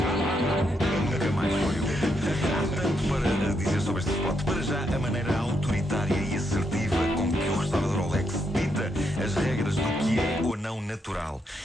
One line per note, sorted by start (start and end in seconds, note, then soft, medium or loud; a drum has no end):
0.00 0.31 E1 loud
0.00 0.17 G2 medium
0.00 0.18 D3 medium
0.00 0.19 G3 medium
0.00 0.18 B3 medium
0.00 0.17 D4 medium
0.18 0.59 G3 medium
0.18 0.59 B3 medium
0.18 0.58 D4 medium
0.18 high tom medium
0.22 0.61 G2 medium
0.22 0.60 D3 medium
0.39 0.56 G1 loud
0.39 mid tom medium
0.49 mid tom medium
0.60 0.76 G1 medium
0.60 floor tom loud
0.70 floor tom medium
0.80 0.98 G1 loud
0.80 0.99 G2 medium
0.80 1.00 D3 medium
0.80 1.00 G3 medium
0.80 kick loud
0.80 snare loud
0.80 crash loud
1.00 1.18 G1 medium
1.00 1.19 G2 medium
1.00 1.19 D3 medium
1.00 kick medium
1.20 1.38 G1 medium
1.20 1.40 G2 medium
1.20 1.40 D3 medium
1.20 snare loud
1.20 open hi-hat medium
1.40 1.58 G1 medium
1.40 1.60 G2 loud
1.40 1.60 D3 loud
1.40 1.62 G3 loud
1.61 1.97 G1 medium
1.61 1.80 G2 medium
1.61 1.80 D3 medium
1.61 kick loud
1.61 snare loud
1.61 open hi-hat medium
1.82 2.00 G2 medium
1.82 2.01 D3 medium
1.82 kick medium
2.02 2.20 G1 medium
2.02 2.21 G2 medium
2.02 2.21 D3 medium
2.02 snare loud
2.02 open hi-hat medium
2.22 2.40 G1 loud
2.22 2.41 G2 medium
2.22 2.41 D3 loud
2.42 2.61 G1 medium
2.42 2.61 G2 medium
2.42 2.62 D3 loud
2.42 2.63 G3 loud
2.42 kick loud
2.42 snare loud
2.42 open hi-hat medium
2.63 2.81 G1 loud
2.63 2.81 G2 medium
2.63 2.82 D3 medium
2.63 kick medium
2.83 3.19 G1 medium
2.83 3.02 G2 medium
2.83 3.02 D3 medium
2.83 snare loud
2.83 open hi-hat medium
3.04 3.22 G2 medium
3.04 3.22 D3 medium
3.24 3.42 G1 loud
3.24 3.44 G2 medium
3.24 3.44 D3 medium
3.24 3.44 G3 loud
3.24 kick loud
3.24 snare loud
3.24 open hi-hat medium
3.45 3.62 E1 medium
3.45 3.63 G2 medium
3.45 3.64 D3 medium
3.45 kick medium
3.65 4.01 G1 loud
3.65 3.84 G2 medium
3.65 3.84 D3 medium
3.65 snare loud
3.65 open hi-hat medium
3.87 4.05 G2 medium
3.87 4.05 D3 medium
4.06 4.25 G1 loud
4.06 4.26 G2 medium
4.06 4.26 D3 medium
4.06 4.27 G3 loud
4.06 kick loud
4.06 open hi-hat medium
4.27 4.45 G1 medium
4.27 4.46 G2 medium
4.27 4.46 D3 medium
4.47 4.66 G1 medium
4.47 4.66 G2 medium
4.47 4.66 D3 medium
4.47 kick loud
4.47 snare loud
4.47 open hi-hat medium
4.68 4.86 G1 medium
4.68 4.86 G2 medium
4.68 4.86 D3 medium
4.88 5.07 G1 medium
4.88 5.06 G2 medium
4.88 5.06 D3 medium
4.88 kick loud
4.88 open hi-hat medium
5.07 5.27 G1 medium
5.07 5.26 G2 medium
5.07 5.26 D3 medium
5.27 5.47 G1 loud
5.27 5.46 G2 medium
5.27 5.46 D3 medium
5.27 kick loud
5.27 snare loud
5.27 open hi-hat medium
5.48 5.67 G1 medium
5.48 5.67 G2 medium
5.48 5.67 D3 medium
5.68 5.88 G1 medium
5.68 5.87 G2 medium
5.68 5.87 D3 medium
5.68 kick loud
5.68 open hi-hat medium
5.89 6.08 G1 medium
5.89 6.08 G2 medium
5.89 6.09 D3 medium
6.10 6.29 G1 medium
6.10 6.28 G2 medium
6.10 6.28 D3 medium
6.10 kick loud
6.10 snare loud
6.10 open hi-hat medium
6.30 6.49 G1 medium
6.30 6.49 G2 medium
6.30 6.49 D3 medium
6.51 6.70 G1 loud
6.51 6.69 G2 medium
6.51 6.70 D3 medium
6.51 kick loud
6.51 open hi-hat medium
6.71 6.90 F#1 medium
6.71 6.90 G2 medium
6.71 6.90 D3 medium
6.91 7.10 E1 medium
6.91 7.11 E3 medium
6.91 7.12 B3 medium
6.91 7.12 E4 medium
6.91 kick loud
6.91 snare loud
6.91 open hi-hat medium
7.11 7.30 E1 medium
7.11 7.31 E3 medium
7.11 7.31 B3 medium
7.32 7.51 G1 medium
7.32 7.52 G2 medium
7.32 7.53 D3 medium
7.32 7.53 G3 medium
7.32 kick loud
7.32 open hi-hat medium
7.52 7.71 G1 medium
7.52 7.72 G2 medium
7.52 7.72 D3 medium
7.73 7.92 G1 medium
7.73 7.92 G2 medium
7.73 7.93 D3 medium
7.73 kick loud
7.73 snare loud
7.73 open hi-hat medium
7.92 8.12 G1 medium
7.92 8.13 G2 medium
7.92 8.13 D3 medium
8.13 8.33 G1 medium
8.13 8.32 G2 medium
8.13 8.33 D3 medium
8.13 kick loud
8.13 open hi-hat medium
8.34 8.53 G1 medium
8.34 8.52 G2 medium
8.34 8.53 D3 medium
8.54 8.74 G1 medium
8.54 8.73 G2 medium
8.54 8.73 D3 medium
8.54 kick loud
8.54 snare loud
8.54 open hi-hat medium
8.74 8.93 G1 medium
8.74 8.93 G2 medium
8.74 8.93 D3 medium
8.95 9.14 G1 medium
8.95 9.14 G2 medium
8.95 9.14 D3 medium
8.95 kick medium
8.95 open hi-hat medium
9.16 9.35 G1 medium
9.16 9.35 G2 medium
9.16 9.35 D3 medium
9.36 9.55 G1 medium
9.36 9.55 G2 medium
9.36 9.55 D3 medium
9.36 kick loud
9.36 snare loud
9.36 open hi-hat medium
9.57 9.79 G1 medium
9.57 9.75 G2 medium
9.57 9.76 D3 medium
9.76 9.96 D2 medium
9.76 9.96 D3 medium
9.76 9.96 A3 loud
9.76 9.97 D4 loud
9.76 kick loud
9.76 open hi-hat medium
9.97 10.16 D2 medium
9.97 10.16 D3 medium
9.97 10.16 A3 medium
10.17 10.36 E1 loud
10.17 10.37 E3 medium
10.17 10.37 B3 medium
10.17 10.38 E4 loud
10.17 kick loud
10.17 snare loud
10.17 open hi-hat medium
10.38 10.51 E1 medium
10.38 10.51 E3 medium
10.38 10.51 B3 medium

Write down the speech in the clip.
Eh, nunca mais foi o mesmo. Há tanto para eh, dizer sobre este spot. Para já, a maneira autoritária e assertiva com que o restaurador Olex dita as regras do que é ou não natural.